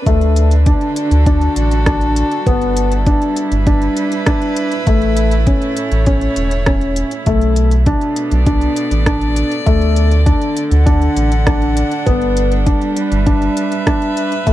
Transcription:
0.00 4.87 D4 medium
0.00 1.02 B4 medium
0.06 0.73 D2 loud
0.06 2.47 D3 medium
0.06 0.51 A3 medium
0.06 kick loud
0.06 closed hi-hat soft
0.21 closed hi-hat soft
0.36 closed hi-hat medium
0.51 closed hi-hat soft
0.66 1.11 D4 medium
0.66 kick loud
0.66 closed hi-hat soft
0.71 3.43 A4 medium
0.81 closed hi-hat soft
0.89 3.43 F#4 medium
0.96 closed hi-hat medium
1.11 1.48 D2 loud
1.11 closed hi-hat soft
1.26 1.71 D4 medium
1.26 kick medium
1.26 closed hi-hat soft
1.41 closed hi-hat soft
1.56 2.23 A1 medium
1.56 closed hi-hat medium
1.71 closed hi-hat soft
1.86 2.31 D4 medium
1.86 kick loud
1.86 cross-stick medium
1.86 closed hi-hat soft
2.01 closed hi-hat soft
2.16 closed hi-hat medium
2.31 closed hi-hat soft
2.46 3.13 G1 loud
2.46 4.86 G3 medium
2.46 2.91 B3 medium
2.46 kick loud
2.46 closed hi-hat soft
2.62 closed hi-hat soft
2.77 closed hi-hat medium
2.92 8.22 E4 medium
2.92 closed hi-hat soft
3.06 3.51 D4 medium
3.06 kick loud
3.06 closed hi-hat soft
3.22 closed hi-hat soft
3.37 closed hi-hat medium
3.52 3.89 G1 loud
3.52 5.75 B4 medium
3.52 closed hi-hat soft
3.67 4.11 D4 medium
3.67 kick loud
3.67 closed hi-hat soft
3.82 closed hi-hat soft
3.97 closed hi-hat medium
4.12 closed hi-hat soft
4.26 4.71 D4 medium
4.26 kick loud
4.26 cross-stick medium
4.26 closed hi-hat soft
4.42 closed hi-hat soft
4.56 closed hi-hat medium
4.72 closed hi-hat soft
4.87 5.53 A1 loud
4.87 7.27 A2 medium
4.87 5.31 A3 medium
4.87 kick loud
4.87 closed hi-hat soft
5.02 closed hi-hat soft
5.07 7.27 A3 medium
5.17 closed hi-hat medium
5.31 closed hi-hat soft
5.47 5.91 C#4 medium
5.47 kick loud
5.47 closed hi-hat soft
5.62 closed hi-hat soft
5.77 closed hi-hat medium
5.83 7.27 C#5 medium
5.92 6.29 A1 loud
5.92 closed hi-hat soft
6.06 6.51 C#4 medium
6.06 kick loud
6.06 closed hi-hat soft
6.21 closed hi-hat soft
6.36 7.03 E1 medium
6.36 closed hi-hat medium
6.51 closed hi-hat soft
6.66 7.11 C#4 medium
6.66 kick loud
6.66 cross-stick medium
6.66 closed hi-hat soft
6.81 closed hi-hat soft
6.96 closed hi-hat medium
7.11 closed hi-hat soft
7.26 7.93 B1 loud
7.26 9.67 B2 medium
7.26 7.71 A3 medium
7.26 kick loud
7.26 closed hi-hat soft
7.41 closed hi-hat soft
7.56 closed hi-hat medium
7.71 10.63 B3 medium
7.71 closed hi-hat soft
7.86 8.31 D4 medium
7.86 13.03 A4 medium
7.86 kick loud
7.86 closed hi-hat soft
8.01 closed hi-hat soft
8.16 closed hi-hat medium
8.31 8.69 B1 loud
8.31 10.63 D5 medium
8.31 closed hi-hat soft
8.46 8.91 D4 medium
8.46 kick loud
8.46 closed hi-hat soft
8.61 closed hi-hat soft
8.76 closed hi-hat medium
8.91 9.43 A1 loud
8.91 closed hi-hat soft
9.06 9.51 D4 medium
9.06 kick loud
9.06 cross-stick medium
9.06 closed hi-hat soft
9.21 closed hi-hat soft
9.36 closed hi-hat medium
9.52 closed hi-hat soft
9.66 10.33 D2 loud
9.66 12.07 D3 medium
9.66 10.11 A3 medium
9.66 kick loud
9.66 closed hi-hat soft
9.82 closed hi-hat soft
9.96 closed hi-hat medium
10.11 closed hi-hat soft
10.25 14.47 D4 medium
10.25 10.70 D4 medium
10.25 kick loud
10.25 closed hi-hat soft
10.42 closed hi-hat soft
10.57 closed hi-hat medium
10.71 11.08 D2 loud
10.71 12.80 F#5 medium
10.71 closed hi-hat soft
10.86 11.30 D4 medium
10.86 kick loud
10.86 closed hi-hat soft
11.02 closed hi-hat soft
11.17 11.83 A1 medium
11.17 closed hi-hat medium
11.32 closed hi-hat soft
11.46 11.91 D4 medium
11.46 kick loud
11.46 cross-stick medium
11.46 closed hi-hat soft
11.62 closed hi-hat soft
11.77 closed hi-hat medium
11.91 closed hi-hat soft
12.07 12.73 G1 loud
12.07 14.47 G3 medium
12.07 12.51 B3 loud
12.07 kick loud
12.07 closed hi-hat soft
12.22 closed hi-hat soft
12.37 closed hi-hat medium
12.52 closed hi-hat soft
12.66 13.11 D4 medium
12.66 kick loud
12.66 closed hi-hat soft
12.82 closed hi-hat soft
12.97 closed hi-hat medium
13.02 14.52 B4 medium
13.12 13.49 G1 loud
13.12 14.52 E5 medium
13.12 closed hi-hat soft
13.26 13.71 D4 medium
13.26 kick medium
13.26 closed hi-hat soft
13.42 closed hi-hat soft
13.57 closed hi-hat medium
13.72 closed hi-hat soft
13.87 14.31 D4 medium
13.87 kick loud
13.87 cross-stick medium
13.87 closed hi-hat soft
14.02 closed hi-hat soft
14.17 closed hi-hat medium
14.32 closed hi-hat soft
14.47 14.52 A1 loud
14.47 14.52 A2 medium
14.47 14.52 A3 medium
14.47 kick loud
14.47 closed hi-hat soft

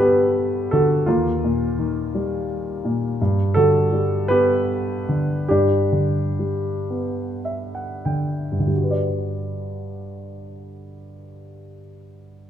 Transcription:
0.00 1.03 G2 soft
0.00 0.67 D3 soft
0.00 1.03 G3 soft
0.00 1.04 B3 soft
0.00 0.73 F#4 soft
0.00 0.67 G4 medium
0.00 0.71 A4 medium
0.00 0.67 B4 medium
0.71 1.06 D3 soft
0.71 1.05 F#4 soft
0.71 1.07 A4 medium
1.06 3.17 D#2 soft
1.06 2.46 A#3 soft
1.06 2.45 F4 medium
1.44 2.82 A#2 soft
1.79 3.17 D#3 soft
2.15 3.17 G3 soft
2.85 3.19 A#2 soft
3.21 5.46 G2 soft
3.54 5.04 D3 soft
3.54 4.26 F#4 soft
3.54 4.31 A4 medium
3.93 5.45 G3 soft
4.28 5.46 B3 soft
4.28 5.04 G4 medium
4.28 5.03 B4 medium
5.09 5.48 D3 soft
5.48 8.50 G2 soft
5.48 7.42 D4 soft
5.48 7.41 G4 medium
5.92 8.01 D3 soft
6.39 8.66 G3 soft
6.90 8.67 B3 soft
7.45 7.72 E5 soft
7.75 8.03 F#5 soft
8.05 8.58 D3 soft
8.05 8.67 G5 soft
8.52 11.56 G2 soft
8.60 11.64 D3 soft
8.67 11.72 G3 soft
8.75 11.80 F#4 soft
8.83 11.88 B4 soft
8.91 11.95 D5 soft

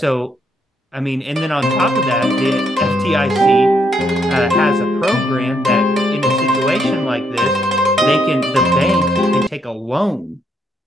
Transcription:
1.36 1.43 D5 soft
1.62 2.20 C3 soft
1.62 1.70 C5 medium
1.71 1.79 C5 soft
1.80 1.86 C5 soft
1.87 1.94 C5 soft
1.96 2.01 C5 soft
2.02 2.09 C5 soft
2.11 2.17 C5 soft
2.22 2.69 G3 soft
2.22 2.69 C4 soft
2.22 2.69 D#4 soft
2.22 2.29 D5 soft
2.30 2.37 D5 soft
2.38 2.44 D5 soft
2.45 2.51 D5 soft
2.52 2.57 D5 soft
2.59 2.65 D5 soft
2.66 2.75 D5 soft
2.77 3.26 C5 medium
2.81 3.37 G2 soft
3.30 3.35 G#4 soft
3.36 3.91 G4 medium
3.40 3.86 G3 soft
3.40 3.85 C4 soft
3.40 3.86 D#4 soft
3.93 4.00 G#4 medium
3.99 4.53 F2 soft
3.99 4.08 G#4 soft
4.09 4.15 G#4 soft
4.16 4.21 G#4 soft
4.22 4.30 G#4 soft
4.31 4.35 G#4 soft
4.36 4.45 G#4 soft
4.50 5.00 G#3 soft
4.50 4.99 C5 medium
4.55 5.00 F4 soft
4.55 5.00 G4 soft
5.03 5.07 D#5 soft
5.08 5.65 D5 medium
5.12 5.67 C3 soft
5.65 6.14 G#3 soft
5.65 6.15 F4 soft
5.65 5.95 C5 medium
5.70 6.15 G4 soft
5.96 6.22 D5 medium
6.23 6.82 C3 soft
6.23 6.29 C5 medium
6.30 6.37 C5 medium
6.38 6.47 C5 medium
6.48 6.54 C5 soft
6.55 6.60 C5 medium
6.62 6.67 C5 soft
6.68 6.75 C5 medium
6.75 6.79 D#5 soft
6.80 7.30 C4 soft
6.80 7.35 D5 medium
6.84 7.30 D#4 soft
6.84 7.30 G4 soft
7.37 7.98 G2 soft
7.37 7.45 C5 medium
7.46 7.54 C5 medium
7.55 7.62 C5 medium
7.63 7.70 C5 soft
7.71 7.76 C5 medium
7.78 7.84 C5 soft
7.85 7.93 C5 medium
7.98 8.47 C4 soft
7.98 8.48 D#4 soft
7.98 8.47 G4 soft
7.98 8.40 D#5 medium
8.42 8.56 D5 medium
8.56 9.16 F2 medium
8.56 8.64 C5 medium
8.65 8.71 C5 medium
8.72 8.80 C5 soft
8.81 8.88 C5 soft
8.89 8.93 C5 soft
8.94 9.00 C5 soft
9.01 9.06 C5 soft
9.07 9.14 C5 soft
9.16 9.47 G#3 soft
9.16 9.47 F4 soft
9.16 9.47 G4 soft
9.16 9.22 C5 soft
9.23 9.32 C5 soft
9.33 9.40 C5 soft
9.42 9.47 C5 soft

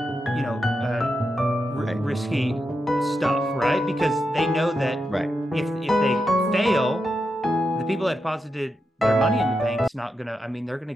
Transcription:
0.00 0.25 F#5 medium
0.00 0.27 F#6 medium
0.09 0.26 C#3 medium
0.26 0.45 B2 medium
0.26 0.62 G#5 medium
0.26 0.49 G#6 medium
0.46 0.63 A2 medium
0.63 0.82 A#2 medium
0.63 0.99 F#5 medium
0.63 1.01 F#6 medium
0.82 1.00 B2 medium
1.00 1.19 C#3 medium
1.00 1.36 E5 medium
1.00 1.38 E6 medium
1.20 1.38 A#2 medium
1.38 1.66 B2 medium
1.38 2.47 D5 medium
1.38 2.46 D6 medium
1.76 1.94 A2 medium
1.94 2.12 G#2 medium
2.13 2.31 A2 medium
2.32 2.50 B2 medium
2.50 2.68 C#3 medium
2.69 2.86 D3 medium
2.87 3.15 D3 medium
2.87 3.23 B4 medium
2.87 3.10 B5 loud
3.24 3.53 C#3 medium
3.24 3.61 C#5 medium
3.24 3.63 C#6 loud
3.62 4.17 D3 medium
3.62 3.98 B4 medium
3.62 3.85 B5 loud
4.00 4.36 A4 medium
4.00 4.34 A5 loud
4.38 4.66 E3 medium
4.38 5.48 G#4 medium
4.38 5.48 G#5 loud
4.76 5.03 C#3 medium
5.14 5.41 D3 medium
5.51 5.79 E3 medium
5.89 6.17 G#3 medium
5.89 6.26 B4 medium
5.89 6.28 B5 loud
6.27 6.46 F#3 medium
6.27 6.64 C#5 medium
6.27 6.62 C#6 loud
6.47 6.65 G#3 medium
6.66 7.23 A3 medium
6.66 7.03 B4 medium
6.66 7.01 B5 loud
7.05 7.42 A4 medium
7.05 7.40 A5 medium
7.44 8.00 E3 medium
7.44 8.07 B3 medium
7.44 8.07 E4 soft
7.44 8.59 G#4 medium
7.44 8.15 G#5 medium
9.01 9.63 A2 medium
9.01 9.20 A4 medium
9.01 9.20 C#5 medium
9.01 9.21 E5 loud
9.21 9.40 G#5 medium
9.40 9.59 F#5 medium
9.60 9.79 D5 medium
9.78 9.88 B2 medium
9.78 9.88 G#4 medium
9.78 9.88 B4 medium
9.78 9.88 E5 medium

